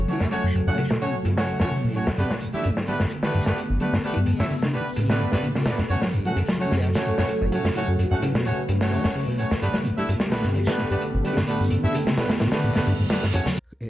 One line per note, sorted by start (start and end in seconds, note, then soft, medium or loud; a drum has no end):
0.00 2.14 C#3 medium
0.00 2.14 F#3 medium
0.00 5.86 A3 medium
0.00 2.14 F#4 medium
0.00 4.00 A4 medium
0.08 0.15 F#3 medium
0.08 0.23 A3 medium
0.08 0.23 C#4 medium
0.08 0.23 F#4 medium
0.08 0.23 C#5 medium
0.08 closed hi-hat medium
0.20 0.26 F#2 medium
0.20 snare soft
0.31 0.46 A3 medium
0.31 0.46 C#4 medium
0.31 0.46 F#4 medium
0.31 0.46 C#5 loud
0.31 closed hi-hat medium
0.43 0.53 F#2 medium
0.55 0.62 F#2 medium
0.55 closed hi-hat medium
0.66 0.70 F#2 medium
0.66 0.80 A3 medium
0.66 0.80 C#4 medium
0.66 0.80 F#4 medium
0.66 0.80 F#5 medium
0.78 0.88 C#3 medium
0.78 closed hi-hat medium
0.90 1.03 B2 medium
0.90 snare soft
1.01 1.08 A2 medium
1.01 1.16 A3 medium
1.01 1.16 C#4 medium
1.01 1.16 F#4 medium
1.01 1.16 C#5 medium
1.01 closed hi-hat medium
1.25 1.49 G2 medium
1.25 closed hi-hat medium
1.37 1.56 A3 medium
1.37 1.56 C#4 medium
1.37 1.57 F#4 medium
1.37 1.56 C#5 medium
1.37 snare medium
1.48 1.55 F#2 medium
1.48 closed hi-hat medium
1.59 1.64 F#2 medium
1.59 1.73 A3 medium
1.59 1.73 C#4 medium
1.59 1.73 F#4 medium
1.59 1.73 C#5 loud
1.59 snare soft
1.71 1.81 C#3 medium
1.71 open hi-hat medium
1.84 1.96 B2 medium
1.94 2.01 A2 medium
1.94 2.09 A3 medium
1.94 2.09 C#4 medium
1.94 2.09 F#4 medium
1.94 2.09 C#5 medium
1.94 closed hi-hat medium
2.07 2.10 E2 medium
2.07 snare medium
2.17 2.24 G2 medium
2.17 5.86 D3 medium
2.17 2.32 A3 medium
2.17 2.32 B3 medium
2.17 5.86 B3 medium
2.17 2.32 D4 medium
2.17 2.32 G4 medium
2.17 5.86 G4 medium
2.17 2.32 B4 medium
2.17 closed hi-hat medium
2.30 2.43 G3 medium
2.30 snare soft
2.41 2.48 G2 medium
2.41 closed hi-hat medium
2.53 2.59 G3 medium
2.53 2.67 A3 medium
2.53 2.66 D4 medium
2.53 2.66 E4 medium
2.53 2.67 G4 medium
2.53 2.66 E5 medium
2.53 closed hi-hat soft
2.64 2.71 G2 medium
2.64 closed hi-hat medium
2.77 2.85 G3 medium
2.77 snare soft
2.87 2.94 G3 medium
2.87 3.02 A3 medium
2.87 3.02 B3 medium
2.87 3.02 D4 medium
2.87 3.02 G4 medium
2.87 3.02 B4 medium
2.87 closed hi-hat medium
3.00 3.06 G2 medium
3.00 snare soft
3.11 closed hi-hat medium
3.23 3.43 A3 medium
3.23 3.43 B3 medium
3.23 3.43 D4 medium
3.23 3.43 G4 medium
3.23 3.43 B4 medium
3.23 snare soft
3.34 3.41 G2 medium
3.34 closed hi-hat medium
3.46 3.52 G2 medium
3.46 3.59 A3 medium
3.46 3.59 B3 medium
3.46 3.59 D4 medium
3.46 3.59 G4 medium
3.46 3.59 B4 loud
3.46 snare soft
3.58 closed hi-hat medium
3.69 3.78 G1 loud
3.80 3.87 G3 medium
3.80 3.95 A3 medium
3.80 3.95 B3 medium
3.80 3.95 D4 medium
3.80 3.95 G4 medium
3.80 3.95 B4 medium
3.80 closed hi-hat medium
3.92 3.99 G2 medium
3.92 snare soft
4.04 4.18 A3 medium
4.04 4.18 B3 medium
4.04 4.18 D4 medium
4.04 4.18 G4 medium
4.04 5.88 B4 medium
4.04 4.18 B4 loud
4.04 closed hi-hat medium
4.16 4.25 G2 medium
4.26 4.34 G2 medium
4.26 closed hi-hat medium
4.39 4.43 G2 loud
4.39 4.53 A3 medium
4.39 4.52 D4 medium
4.39 4.53 E4 medium
4.39 4.52 G4 medium
4.39 4.53 E5 medium
4.39 snare soft
4.50 4.60 D3 medium
4.50 closed hi-hat medium
4.62 4.75 C#3 medium
4.62 snare soft
4.73 4.80 B2 medium
4.73 4.88 A3 medium
4.73 4.88 B3 medium
4.73 4.88 D4 medium
4.73 4.88 G4 medium
4.73 4.88 B4 medium
4.73 closed hi-hat medium
4.96 5.22 A2 medium
4.96 closed hi-hat medium
5.09 5.28 A3 medium
5.09 5.29 B3 medium
5.09 5.29 D4 medium
5.09 5.29 G4 medium
5.09 5.29 B4 medium
5.09 snare medium
5.19 5.27 G2 medium
5.19 closed hi-hat medium
5.32 5.36 G2 medium
5.32 5.46 A3 medium
5.32 5.46 B3 medium
5.32 5.46 D4 medium
5.32 5.46 G4 medium
5.32 5.46 B4 loud
5.32 snare soft
5.42 5.53 D3 medium
5.42 closed hi-hat medium
5.55 5.67 C#3 medium
5.55 snare soft
5.66 5.73 B2 medium
5.66 5.81 A3 medium
5.66 5.81 B3 medium
5.66 5.81 D4 medium
5.66 5.81 G4 medium
5.66 5.81 B4 medium
5.66 snare medium
5.66 closed hi-hat medium
5.78 5.82 F#2 medium
5.78 snare soft
5.89 5.96 F#2 medium
5.89 9.58 C#3 medium
5.89 9.58 F#3 medium
5.89 13.30 A3 medium
5.89 6.04 A3 medium
5.89 6.04 C#4 medium
5.89 9.58 F#4 medium
5.89 6.04 F#4 medium
5.89 7.74 A4 medium
5.89 6.04 C#5 medium
5.89 closed hi-hat medium
6.02 6.14 F#3 medium
6.02 snare soft
6.13 6.20 F#2 medium
6.13 closed hi-hat medium
6.25 6.31 F#3 medium
6.25 6.39 A3 medium
6.25 6.39 C#4 medium
6.25 6.39 F#4 medium
6.25 6.39 F#5 medium
6.25 closed hi-hat soft
6.36 6.43 F#2 medium
6.36 closed hi-hat medium
6.48 6.57 F#3 medium
6.48 snare soft
6.59 6.66 F#3 medium
6.59 6.74 A3 medium
6.59 6.74 C#4 medium
6.59 6.74 F#4 medium
6.59 6.74 C#5 medium
6.59 closed hi-hat medium
6.71 6.96 F#2 medium
6.71 snare soft
6.82 closed hi-hat medium
6.95 7.07 F#3 medium
6.95 7.15 A3 medium
6.95 7.15 C#4 medium
6.95 7.15 F#4 medium
6.95 7.15 C#5 medium
6.95 snare soft
7.05 7.12 F#2 medium
7.05 closed hi-hat medium
7.18 7.24 F#2 medium
7.18 7.32 A3 medium
7.18 7.32 C#4 medium
7.18 7.32 F#4 medium
7.18 7.31 C#5 loud
7.18 snare soft
7.28 closed hi-hat medium
7.41 7.50 F#1 loud
7.52 7.59 F#3 medium
7.52 7.67 A3 medium
7.52 7.67 C#4 medium
7.52 7.67 F#4 medium
7.52 7.67 C#5 medium
7.52 closed hi-hat medium
7.64 7.70 F#2 medium
7.64 snare soft
7.75 7.90 A3 medium
7.75 7.90 C#4 medium
7.75 7.90 F#4 medium
7.75 9.60 B4 medium
7.75 7.90 C#5 loud
7.75 closed hi-hat medium
7.87 7.97 F#2 medium
7.99 8.06 F#2 medium
7.99 closed hi-hat medium
8.11 8.15 F#2 medium
8.11 8.25 A3 medium
8.11 8.25 C#4 medium
8.11 8.25 F#4 medium
8.11 8.25 F#5 medium
8.22 8.32 C#3 medium
8.22 closed hi-hat medium
8.34 8.47 B2 medium
8.34 snare medium
8.45 8.52 A2 medium
8.45 8.60 A3 medium
8.45 8.60 C#4 medium
8.45 8.60 F#4 medium
8.45 8.60 C#5 medium
8.45 closed hi-hat medium
8.68 8.93 G2 medium
8.68 closed hi-hat medium
8.81 9.01 A3 medium
8.81 9.01 C#4 medium
8.81 9.01 F#4 medium
8.81 9.01 C#5 medium
8.81 snare soft
8.92 8.99 F#2 medium
8.92 closed hi-hat medium
9.04 9.08 F#2 medium
9.04 9.18 A3 medium
9.04 9.18 C#4 medium
9.04 9.18 F#4 medium
9.04 9.18 C#5 loud
9.04 snare soft
9.15 9.25 C#3 medium
9.15 open hi-hat medium
9.27 9.40 B2 medium
9.38 9.45 A2 medium
9.38 9.53 A3 medium
9.38 9.53 C#4 medium
9.38 9.53 F#4 medium
9.38 9.53 C#5 medium
9.38 closed hi-hat medium
9.51 9.54 E2 medium
9.51 snare soft
9.61 9.69 G2 medium
9.61 13.30 D3 medium
9.61 9.76 A3 medium
9.61 13.30 B3 medium
9.61 9.76 B3 medium
9.61 9.76 D4 medium
9.61 13.30 G4 medium
9.61 9.76 G4 medium
9.61 13.30 A4 medium
9.61 9.76 B4 loud
9.61 closed hi-hat medium
9.74 9.86 G3 medium
9.74 snare soft
9.84 9.92 G2 medium
9.84 closed hi-hat medium
9.97 10.03 G3 medium
9.97 10.11 A3 medium
9.97 10.11 D4 medium
9.97 10.11 E4 medium
9.97 10.11 G4 medium
9.97 10.11 E5 medium
9.97 closed hi-hat soft
10.08 10.15 G2 medium
10.08 closed hi-hat medium
10.20 10.30 G3 medium
10.20 snare soft
10.31 10.38 G3 medium
10.31 10.46 A3 medium
10.31 10.46 B3 medium
10.31 10.46 D4 medium
10.31 10.46 G4 medium
10.31 10.46 B4 medium
10.31 snare medium
10.31 closed hi-hat medium
10.43 10.69 G2 medium
10.43 snare soft
10.55 closed hi-hat medium
10.67 10.80 G3 medium
10.67 10.87 A3 medium
10.67 10.87 B3 medium
10.67 10.87 D4 medium
10.67 10.87 G4 medium
10.67 10.87 B4 medium
10.67 snare medium
10.67 closed hi-hat medium
10.78 10.85 G2 medium
10.78 snare soft
10.90 10.96 G2 medium
10.90 11.04 A3 medium
10.90 11.04 B3 medium
10.90 11.04 D4 medium
10.90 11.04 G4 medium
10.90 11.04 B4 loud
10.90 closed hi-hat soft
11.01 closed hi-hat medium
11.14 11.23 G1 medium
11.24 11.31 G3 medium
11.24 11.39 A3 medium
11.24 11.39 B3 medium
11.24 11.39 D4 medium
11.24 11.39 G4 medium
11.24 11.39 B4 medium
11.24 closed hi-hat medium
11.37 11.43 G2 medium
11.37 snare soft
11.47 11.62 A3 medium
11.47 11.62 B3 medium
11.47 11.62 D4 medium
11.47 11.62 G4 medium
11.47 11.62 B4 medium
11.47 closed hi-hat medium
11.60 11.69 G2 medium
11.70 11.78 G2 medium
11.70 closed hi-hat medium
11.83 11.87 G2 loud
11.83 11.97 A3 medium
11.83 11.96 D4 medium
11.83 11.97 E4 medium
11.83 11.97 G4 medium
11.83 11.97 E5 medium
11.94 12.04 D3 medium
11.94 closed hi-hat medium
12.06 12.19 C#3 medium
12.06 snare soft
12.17 12.24 B2 medium
12.17 12.32 A3 medium
12.17 12.32 B3 medium
12.17 12.32 D4 medium
12.17 12.32 G4 medium
12.17 12.32 B4 medium
12.17 snare medium
12.17 closed hi-hat medium
12.29 snare loud
12.29 closed hi-hat medium
12.39 12.47 A2 medium
12.39 snare loud
12.39 closed hi-hat medium
12.39 reverse cymbal medium
12.52 12.73 A3 medium
12.52 12.73 B3 medium
12.52 12.73 D4 medium
12.52 12.73 G4 medium
12.52 12.73 B4 medium
12.52 snare medium
12.52 closed hi-hat medium
12.62 12.71 A2 medium
12.62 closed hi-hat medium
12.75 12.80 G2 medium
12.75 12.89 A3 medium
12.75 12.90 B3 medium
12.75 12.89 D4 medium
12.75 12.89 G4 medium
12.75 12.90 B4 loud
12.75 snare soft
12.87 12.94 G2 loud
12.99 13.06 G2 medium
13.10 13.21 G3 medium
13.10 13.25 A3 medium
13.10 13.25 B3 medium
13.10 13.25 D4 medium
13.10 13.25 G4 medium
13.10 13.25 B4 medium
13.10 snare medium
13.10 closed hi-hat medium
13.23 13.32 G2 medium
13.23 snare soft
13.33 13.59 F#1 medium
13.33 13.41 F#2 medium
13.33 13.59 C#3 medium
13.33 13.59 F#3 medium
13.33 13.59 A3 medium
13.33 13.48 A3 medium
13.33 13.48 C#4 medium
13.33 13.48 F#4 medium
13.33 13.59 F#4 medium
13.33 13.59 A4 medium
13.33 13.48 C#5 loud
13.33 kick loud
13.33 closed hi-hat medium
13.33 riser medium
13.46 13.59 F#3 medium
13.46 snare soft
13.46 high conga medium
13.56 closed hi-hat medium